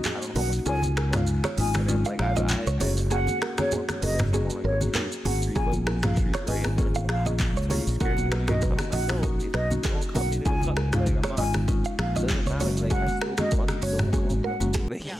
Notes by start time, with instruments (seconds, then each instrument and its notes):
Already playing: marimba A#3 C#4 D#4 F#4
0.04 clean electric guitar G#4, clap, low conga, shaker
0.22 shaker
0.35 fingered electric bass B1, marimba A#3 C#4 D#4 F#4, clean electric guitar A#4, flute F#5, open hi-hat, high conga, shaker
0.52 shaker
0.66 fingered electric bass C#2, marimba G#3 C#4 D#4 F4, clean electric guitar G#4, flute G#5, shaker
0.82 high conga, shaker
0.97 clean electric guitar A#4, finger snap, cross-stick
1.13 marimba G#3 C#4 D#4 F4, flute F5, finger snap, cross-stick, mid tom, high conga, shaker
1.27 shaker
1.44 clean electric guitar C#5, finger snap, cross-stick, high conga, shaker
1.58 fingered electric bass G#1, marimba G#3 C#4 D#4 F4, clean electric guitar D#5, flute G#5, open hi-hat, low conga, shaker
1.74 finger snap, cross-stick, high conga, shaker
1.88 marimba G#3 C#4 D#4 F4, low conga, shaker
2.05 clean electric guitar F5, shaker
2.19 fingered electric bass A#1, flute F5, finger snap, cross-stick
2.36 marimba G#3 C#4 D#4 F4, clean electric guitar D#5, high conga, shaker
2.49 clap, low conga, shaker
2.67 fingered electric bass C#2, clean electric guitar C#5, shaker
2.80 fingered electric bass F#1, marimba A#3 C#4 F#4 G#4, clean electric guitar C#5, open hi-hat, high conga, shaker
2.97 shaker
3.11 marimba A#3 C#4 F#4 G#4, clean electric guitar G#4, flute F#5, shaker
3.27 high conga, shaker
3.42 clean electric guitar A#4, finger snap, cross-stick
3.58 marimba A#3 C#4 F#4 G#4, clean electric guitar G#4, flute C#5, finger snap, cross-stick, high conga, shaker
3.72 clean electric guitar G#4, low conga, shaker
3.89 finger snap, cross-stick, high conga, shaker
4.02 fingered electric bass F#1, marimba A#3 C#4 F#4 G#4, clean electric guitar A#4, flute D#5, open hi-hat, low conga, shaker
4.19 finger snap, cross-stick, mid tom, high conga, shaker
4.33 marimba A#3 C#4 F#4 G#4, clean electric guitar G#4, low conga, shaker
4.50 shaker
4.64 fingered electric bass G#1, clean electric guitar A#4, flute C#5
4.81 marimba A#3 C#4 F#4 G#4, high conga, shaker
4.94 clean electric guitar A#4, clap, low conga, shaker
5.12 shaker
5.25 fingered electric bass G#1, marimba A#3 C#4 F#4 G#4, clean electric guitar G#4, flute F#5, open hi-hat, high conga
5.42 shaker
5.55 fingered electric bass A#1, marimba A#3 C#4 F4 G#4, clean electric guitar G#4, flute G#5, kick, shaker
5.72 high conga, shaker
5.87 clean electric guitar A#4, finger snap, cross-stick
6.03 marimba A#3 C#4 F4 G#4, flute F5, finger snap, cross-stick, mid tom, high conga, shaker
6.17 kick, shaker
6.34 clean electric guitar C#5, finger snap, cross-stick, high conga, shaker
6.47 fingered electric bass G#1, marimba A#3 C#4 F4 G#4, clean electric guitar D#5, flute G#5, open hi-hat, low conga, shaker
6.64 finger snap, cross-stick, high conga, shaker
6.78 marimba A#3 C#4 F4 G#4, kick, low conga, shaker
6.95 clean electric guitar F5, shaker
7.09 fingered electric bass A#1, flute F5, finger snap, cross-stick
7.25 marimba A#3 C#4 F4 G#4, clean electric guitar D#5, high conga, shaker
7.39 kick, clap, low conga, shaker
7.56 fingered electric bass C#2, clean electric guitar C#5, shaker
7.70 marimba A#3 C#4 F4 G#4, clean electric guitar C#5, open hi-hat, high conga, shaker
7.87 fingered electric bass A#1, shaker
8.00 fingered electric bass B1, marimba A#3 C#4 D#4 F#4, clean electric guitar A#4, flute F#5, kick, shaker
8.17 high conga, shaker
8.32 clean electric guitar B4, finger snap, cross-stick
8.48 marimba A#3 C#4 D#4 F#4, clean electric guitar A#4, flute D#5, finger snap, cross-stick, mid tom, high conga, shaker
8.61 clean electric guitar B4, kick, shaker
8.79 finger snap, cross-stick, high conga, shaker
8.92 fingered electric bass A#1, marimba A#3 C#4 D#4 F#4, clean electric guitar D#5, flute F#5, open hi-hat, low conga, shaker
9.08 finger snap, cross-stick, high conga, shaker
9.23 marimba A#3 C#4 D#4 F#4, clean electric guitar A#4, kick, low conga, shaker
9.40 shaker
9.54 fingered electric bass B1, clean electric guitar B4, flute D#5, finger snap, cross-stick
9.70 marimba A#3 C#4 D#4 F#4, high conga, shaker
9.84 clean electric guitar G#4, kick, clap, low conga, shaker
10.02 shaker
10.15 fingered electric bass B1, marimba A#3 C#4 D#4 F#4, clean electric guitar A#4, flute F#5, open hi-hat, high conga, shaker
10.32 shaker
10.45 fingered electric bass C#2, marimba G#3 C#4 D#4 F4, clean electric guitar G#4, flute G#5, kick, shaker
10.62 high conga, shaker
10.77 clean electric guitar A#4, finger snap, cross-stick
10.93 marimba G#3 C#4 D#4 F4, flute F5, finger snap, cross-stick, mid tom, high conga, shaker
11.06 kick, shaker
11.23 clean electric guitar C#5, finger snap, cross-stick, high conga, shaker
11.37 fingered electric bass G#1, marimba G#3 C#4 D#4 F4, clean electric guitar D#5, flute G#5, open hi-hat, low conga, shaker
11.53 finger snap, cross-stick, high conga, shaker
11.68 marimba G#3 C#4 D#4 F4, kick, low conga, shaker
11.85 clean electric guitar F5, shaker
11.99 fingered electric bass A#1, flute F5, finger snap, cross-stick
12.15 marimba G#3 C#4 D#4 F4, clean electric guitar D#5, high conga, shaker
12.29 kick, clap, low conga, shaker
12.46 fingered electric bass C#2, clean electric guitar C#5, shaker
12.60 fingered electric bass F#1, marimba G#3 A#3 C#4 F#4, clean electric guitar C#5, open hi-hat, high conga, shaker
12.77 shaker
12.90 marimba G#3 A#3 C#4 F#4, clean electric guitar G#4, flute F#5, kick, shaker
13.07 high conga, shaker
13.21 clean electric guitar A#4, finger snap, cross-stick
13.38 marimba G#3 A#3 C#4 F#4, clean electric guitar G#4, flute D#5, finger snap, cross-stick, high conga, shaker
13.51 clean electric guitar A#4, kick, shaker
13.68 finger snap, cross-stick, high conga, shaker
13.82 fingered electric bass F#1, marimba G#3 A#3 C#4 F#4, flute C#5, clean electric guitar C#5, open hi-hat, low conga, shaker
13.98 finger snap, cross-stick, mid tom, high conga, shaker
14.13 marimba G#3 A#3 C#4 F#4, clean electric guitar G#4, kick, low conga, shaker
14.30 fingered electric bass G#1, shaker
14.44 clean electric guitar A#4, flute F#5
14.60 fingered electric bass F#1, marimba G#3 A#3 C#4 F#4, high conga, shaker
14.73 fingered electric bass F#2, clean electric guitar G#4, kick, snare, low conga, shaker